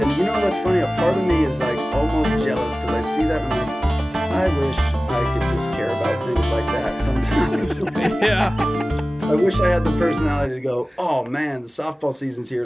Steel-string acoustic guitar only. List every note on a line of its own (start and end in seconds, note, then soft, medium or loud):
0.02 0.32 D3 loud
0.33 0.49 D3 medium
0.33 0.50 A3 medium
0.33 0.50 D4 medium
0.33 0.49 F4 loud
0.51 0.66 D4 soft
0.51 0.65 F4 medium
0.65 1.26 A2 medium
0.97 1.13 D3 loud
0.97 1.13 A3 loud
0.97 1.13 D4 loud
0.97 1.12 F4 loud
1.13 1.29 D4 medium
1.13 1.28 F4 medium
1.30 1.60 D3 medium
1.61 1.76 D3 medium
1.61 1.77 A3 medium
1.61 1.77 D4 medium
1.61 1.76 F4 medium
1.77 1.92 D4 soft
1.77 1.92 F4 medium
1.93 2.53 A2 medium
2.24 2.40 D3 medium
2.24 2.40 A3 loud
2.24 2.40 D4 medium
2.24 2.39 F4 loud
2.40 2.56 D4 soft
2.40 2.55 F4 medium
2.56 2.86 D3 medium
2.87 3.18 D3 medium
2.87 3.18 A3 medium
2.87 3.18 D4 medium
2.87 3.18 F4 medium
3.20 3.80 A2 medium
3.50 3.66 D3 medium
3.50 3.67 A3 loud
3.50 3.67 D4 loud
3.50 3.66 F4 loud
3.67 3.83 D4 medium
3.67 3.82 F4 medium
3.83 4.12 D3 loud
4.14 4.30 D3 medium
4.14 4.30 A3 medium
4.14 4.30 D4 medium
4.14 4.29 F4 medium
4.30 4.46 D4 soft
4.30 4.45 F4 medium
4.46 4.76 E3 medium
4.77 5.08 A#2 medium
5.09 5.70 C3 medium
5.40 5.71 E3 medium
5.40 5.71 G3 medium
5.40 5.71 C4 loud
5.40 5.72 E4 medium
5.73 6.03 A#2 medium
6.04 6.35 C3 medium
6.36 6.66 D3 medium
6.67 6.98 D3 medium
6.67 6.98 A3 medium
6.67 6.98 D4 medium
6.67 6.99 F4 loud
6.99 7.60 A2 medium
7.31 7.61 D3 medium
7.31 7.61 A3 loud
7.31 7.62 D4 loud
7.31 7.62 F4 loud
7.63 7.93 D3 medium
7.95 8.10 D3 medium
7.95 8.11 A3 medium
7.95 8.11 D4 medium
7.95 8.10 F4 loud
8.11 8.27 D4 medium
8.11 8.26 F4 medium
8.26 8.87 A2 medium
8.58 8.74 D3 medium
8.58 8.74 A3 loud
8.58 8.75 D4 loud
8.58 8.73 F4 loud
8.75 8.90 D4 soft
8.75 8.89 F4 medium
8.90 9.20 D3 loud
9.21 9.37 D3 medium
9.21 9.38 A3 medium
9.21 9.38 D4 medium
9.21 9.36 F4 medium
9.38 9.54 D4 soft
9.38 9.53 F4 medium
9.53 10.14 A2 medium
9.85 10.01 D3 medium
9.85 10.01 A3 loud
9.85 10.01 D4 loud
9.85 10.00 F4 loud
10.01 10.17 D4 medium
10.01 10.16 F4 medium
10.17 10.46 G2 medium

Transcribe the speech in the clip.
And you know what's funny? A part of me is like almost jealous because I see that and I'm like, I wish I could just care about things like that sometimes. Yeah. I wish I had the personality to go, oh man, the softball season's here.